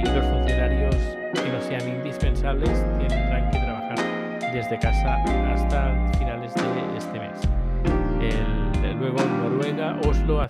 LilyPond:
<<
  \new Staff \with { instrumentName = "Lead electric guitar" } { \time 6/8 \key ees \major \tempo 4. = 46 fis''8 dis''4 cis''4 r8 | r8 f''8 g''8 ees''8 f''8 g''16 aes''16 | f''2~ f''8 r8 | r2. | }
  \new Staff \with { instrumentName = "Clean electric guitar" } { \time 6/8 \key ees \major r2. | r2. | r2. | ees8 d'8 f'8 g8 d'8 f'8 | }
  \new Staff \with { instrumentName = "Grand piano" } { \time 6/8 \key ees \major <fis b cis' dis' gis'>4~ <fis b cis' dis' gis'>16 r16 <fis b cis' dis' gis'>4~ <fis b cis' dis' gis'>16 r16 | <f bes ces' c' ees' aes'>4~ <f bes ces' c' ees' aes'>16 r16 <f bes c' ees' aes'>4~ <f bes c' ees' aes'>16 r16 | <f aes c' d' g'>4~ <f aes c' d' g'>16 r16 <f aes c' d' g'>4~ <f aes c' d' g'>16 r16 | <ees f bes d' g'>4~ <ees f bes d' g'>16 r16 <ees f bes d' ges' g'>4~ <ees f bes d' ges' g'>16 r16 | }
  \new Staff \with { instrumentName = "Sub bass" } { \clef bass \time 6/8 \key ees \major b,,4 fis,,8 r4 fis,,8 | aes,,4 aes,,8 r4 aes,,8 | bes,,4 f,,8 r4 f,,8 | ees,,4 aes,,8 r4 aes,,8 | }
  \new DrumStaff \with { instrumentName = "Drums" } \drummode { \time 6/8 hh8 hh8 <hh bd>8 <hc hh>8 hh8 <hh bd>8 | <hh bd>8 hh8 <hh bd>8 <hc hh>8 hh8 <hh bd>8 | hh8 hh8 <hh bd>8 <hc hh>8 hh8 <hh bd>8 | <hh bd>8 hh8 <hh bd>8 <hc hh>8 hh8 <hh bd>8 | }
>>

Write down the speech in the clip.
y los funcionarios que no sean indispensables tendrán que trabajar desde casa hasta finales de este mes. El- luego Noruega, Oslo ha